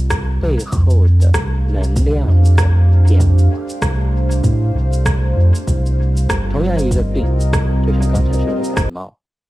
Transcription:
0.00 0.39 C2 medium
0.00 0.72 G3 medium
0.00 2.46 C4 medium
0.00 2.27 F4 medium
0.00 0.72 A#4 medium
0.00 0.73 D#5 medium
0.10 kick loud
0.10 cross-stick medium
0.10 cabasa medium
0.42 0.58 C2 medium
0.60 cabasa soft
0.72 1.32 F2 medium
0.72 5.68 A3 medium
0.72 kick loud
0.72 cabasa soft
0.90 5.68 D4 medium
0.90 cabasa soft
0.99 7.68 F5 medium
1.06 6.82 G4 medium
1.21 cabasa soft
1.34 2.25 C2 medium
1.34 kick loud
1.34 cross-stick medium
1.34 cabasa soft
1.69 6.59 C5 medium
1.83 cabasa soft
1.96 kick loud
1.96 cabasa medium
2.27 3.49 F2 medium
2.45 cabasa soft
2.58 kick loud
2.58 cross-stick medium
2.58 cabasa soft
3.07 cabasa soft
3.20 kick loud
3.20 cabasa soft
3.39 cabasa soft
3.70 cabasa soft
3.82 4.41 C2 medium
3.82 kick loud
3.82 cross-stick medium
3.82 cabasa soft
4.31 cabasa soft
4.44 4.72 A2 medium
4.44 kick loud
4.44 cabasa soft
4.75 5.34 C2 medium
4.93 cabasa soft
5.06 kick medium
5.06 cross-stick medium
5.06 cabasa soft
5.37 5.53 F2 medium
5.55 cabasa soft
5.67 6.27 C2 loud
5.67 8.90 G3 medium
5.67 kick medium
5.67 cabasa soft
5.86 8.90 C4 medium
5.86 8.90 F4 medium
5.86 cabasa soft
6.17 cabasa soft
6.29 7.20 G1 medium
6.29 kick medium
6.29 cross-stick medium
6.29 cabasa soft
6.52 8.90 D#5 medium
6.68 8.90 A#4 medium
6.79 cabasa soft
6.91 kick medium
6.91 cabasa soft
7.22 8.43 C2 medium
7.40 cabasa soft
7.53 kick medium
7.53 cross-stick medium
7.53 cabasa soft
8.02 cabasa soft
8.15 kick medium
8.15 cabasa soft
8.33 cabasa soft
8.64 cabasa soft
8.77 8.90 G1 medium
8.77 kick medium
8.77 cross-stick medium
8.77 cabasa soft

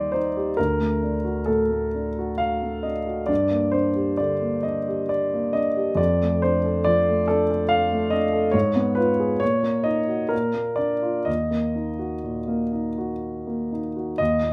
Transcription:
0.00 0.54 D#2 soft
0.00 0.60 D#3 soft
0.00 0.60 G3 soft
0.00 0.14 D#4 soft
0.00 0.37 G4 soft
0.00 0.12 C5 medium
0.00 0.60 D5 medium
0.00 0.60 D#5 medium
0.12 0.49 D#4 soft
0.12 0.57 C5 medium
0.37 0.58 G4 soft
0.57 3.26 D2 soft
0.57 1.48 A#4 medium
0.80 1.16 A3 soft
1.03 1.39 D4 soft
1.25 1.62 F#4 soft
1.46 1.85 A2 soft
1.46 2.39 A4 soft
1.70 2.08 A3 soft
1.95 2.31 D4 soft
2.19 2.90 F#4 soft
2.38 2.84 F5 medium
2.62 2.98 A3 soft
2.83 3.21 D4 soft
2.83 3.29 D#5 soft
3.07 3.29 F#4 soft
3.26 5.94 G2 soft
3.26 3.73 D5 medium
3.51 3.88 A#3 soft
3.71 4.11 D4 soft
3.71 4.19 C5 soft
3.96 4.33 G4 soft
4.17 4.56 D3 soft
4.17 4.64 D5 medium
4.42 4.78 A#3 soft
4.63 5.01 D4 soft
4.63 5.09 D#5 soft
4.88 5.59 G4 soft
5.09 5.54 D5 medium
5.34 5.68 A#3 soft
5.53 5.90 D4 soft
5.53 5.98 D#5 medium
5.77 5.99 G4 soft
5.95 8.49 F2 soft
5.95 6.42 D5 medium
6.22 6.56 A3 soft
6.42 6.78 D4 soft
6.42 6.86 C5 medium
6.66 6.99 A4 soft
6.85 7.20 F3 soft
6.85 7.28 D5 medium
7.09 7.42 A3 soft
7.28 7.63 D4 soft
7.28 7.49 A4 medium
7.51 8.17 A4 soft
7.69 8.11 F5 medium
7.92 8.25 A3 soft
8.10 8.46 D4 soft
8.10 8.54 D#5 medium
8.33 8.54 A4 soft
8.51 9.38 G#2 soft
8.51 8.96 C#5 medium
8.76 9.11 B3 soft
8.95 9.32 F4 soft
8.95 9.40 B4 medium
9.20 9.41 G#4 soft
9.40 10.30 A#2 soft
9.40 9.85 C#5 medium
9.63 9.99 A#3 soft
9.84 10.22 D#4 soft
9.84 10.31 D#5 medium
10.08 10.32 F#4 soft
10.29 11.24 A#2 soft
10.29 10.78 A#4 medium
10.54 10.93 A#3 soft
10.76 11.17 D4 soft
10.76 11.26 D5 medium
11.02 11.27 F4 soft
11.25 14.15 D#2 soft
11.25 13.71 D#5 medium
11.51 11.90 A#3 soft
11.75 12.15 D#4 soft
11.99 12.38 F#4 soft
12.23 12.63 A#2 soft
12.48 12.87 A#3 soft
12.72 13.12 D#4 soft
12.98 13.77 F#4 soft
13.47 13.87 A#3 soft
13.72 14.11 D#4 soft
13.96 14.20 F#4 soft
14.18 14.53 D#2 soft
14.18 14.53 D#5 medium
14.43 14.53 A#2 soft

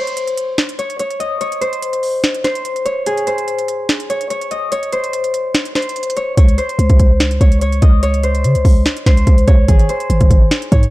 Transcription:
0.00 0.85 C5 medium
0.07 closed hi-hat medium
0.17 closed hi-hat medium
0.27 closed hi-hat medium
0.37 closed hi-hat medium
0.58 snare loud
0.58 closed hi-hat medium
0.69 closed hi-hat medium
0.79 0.99 C#5 medium
0.79 closed hi-hat medium
0.90 closed hi-hat medium
0.99 1.40 C#5 medium
0.99 closed hi-hat medium
1.10 closed hi-hat medium
1.20 2.98 D#5 medium
1.20 closed hi-hat medium
1.41 1.67 C#5 medium
1.41 closed hi-hat medium
1.52 closed hi-hat medium
1.61 2.44 C5 medium
1.61 closed hi-hat medium
1.73 closed hi-hat medium
1.82 closed hi-hat medium
1.93 closed hi-hat medium
2.03 open hi-hat medium
2.24 snare loud
2.24 closed hi-hat medium
2.34 closed hi-hat medium
2.44 2.91 C5 medium
2.44 snare medium
2.44 closed hi-hat medium
2.55 closed hi-hat medium
2.65 closed hi-hat medium
2.76 closed hi-hat medium
2.85 3.33 C#5 medium
2.85 closed hi-hat medium
3.06 5.34 G#4 medium
3.06 closed hi-hat medium
3.17 closed hi-hat medium
3.27 4.16 C5 medium
3.27 closed hi-hat medium
3.38 closed hi-hat medium
3.48 closed hi-hat medium
3.58 closed hi-hat medium
3.68 closed hi-hat medium
3.89 snare loud
3.89 closed hi-hat medium
4.00 closed hi-hat medium
4.10 4.30 C#5 medium
4.10 closed hi-hat medium
4.21 closed hi-hat medium
4.30 4.71 C#5 medium
4.30 closed hi-hat medium
4.41 closed hi-hat medium
4.51 6.30 D#5 medium
4.51 closed hi-hat medium
4.72 4.99 C#5 medium
4.72 closed hi-hat medium
4.83 closed hi-hat medium
4.92 5.75 C5 medium
4.92 closed hi-hat medium
5.04 closed hi-hat medium
5.13 closed hi-hat medium
5.24 closed hi-hat medium
5.34 closed hi-hat medium
5.54 snare loud
5.54 closed hi-hat medium
5.65 closed hi-hat medium
5.75 6.23 C5 medium
5.75 snare loud
5.75 closed hi-hat soft
5.82 closed hi-hat medium
5.89 closed hi-hat medium
5.96 closed hi-hat medium
6.03 closed hi-hat medium
6.10 closed hi-hat medium
6.17 6.37 C#5 medium
6.17 closed hi-hat medium
6.37 6.57 C#2 loud
6.37 6.64 C#5 medium
6.37 kick loud
6.37 closed hi-hat medium
6.48 closed hi-hat medium
6.58 7.47 C5 medium
6.58 closed hi-hat medium
6.69 closed hi-hat medium
6.79 6.89 C#2 loud
6.79 closed hi-hat medium
6.89 7.39 C#2 loud
6.89 kick medium
6.89 closed hi-hat medium
6.99 kick medium
6.99 closed hi-hat medium
7.20 snare loud
7.20 closed hi-hat medium
7.31 closed hi-hat medium
7.41 7.81 C#2 loud
7.41 7.61 C#5 medium
7.41 kick medium
7.41 closed hi-hat medium
7.52 closed hi-hat medium
7.61 8.03 C#5 medium
7.61 closed hi-hat medium
7.72 closed hi-hat medium
7.82 8.46 C#2 loud
7.82 9.60 D#5 medium
7.82 kick loud
7.82 closed hi-hat medium
8.03 8.30 C#5 medium
8.03 closed hi-hat medium
8.14 closed hi-hat medium
8.23 9.06 C5 medium
8.23 closed hi-hat medium
8.35 closed hi-hat medium
8.44 8.57 C#3 loud
8.44 closed hi-hat medium
8.55 8.64 C#2 medium
8.55 closed hi-hat medium
8.65 8.85 C#2 loud
8.65 kick medium
8.65 open hi-hat medium
8.86 snare loud
8.86 closed hi-hat medium
8.97 closed hi-hat medium
9.06 9.26 C#2 loud
9.06 9.53 C5 medium
9.06 kick medium
9.06 snare medium
9.06 closed hi-hat medium
9.17 closed hi-hat medium
9.27 9.47 C#2 loud
9.27 kick loud
9.27 closed hi-hat medium
9.38 closed hi-hat medium
9.47 9.68 C#2 loud
9.47 9.95 C#5 medium
9.47 kick loud
9.47 closed hi-hat medium
9.68 9.88 G#1 loud
9.68 10.90 G#4 medium
9.68 kick loud
9.68 closed hi-hat loud
9.79 closed hi-hat medium
9.89 10.78 C5 medium
9.89 closed hi-hat medium
10.00 closed hi-hat medium
10.10 10.20 G#1 loud
10.10 closed hi-hat medium
10.20 10.30 G#1 loud
10.20 kick medium
10.20 closed hi-hat medium
10.30 10.50 G#1 loud
10.30 kick medium
10.30 closed hi-hat medium
10.51 snare loud
10.51 closed hi-hat medium
10.62 closed hi-hat medium
10.72 10.90 G#2 loud
10.72 10.90 C#5 medium
10.72 kick medium
10.72 closed hi-hat medium
10.83 closed hi-hat medium

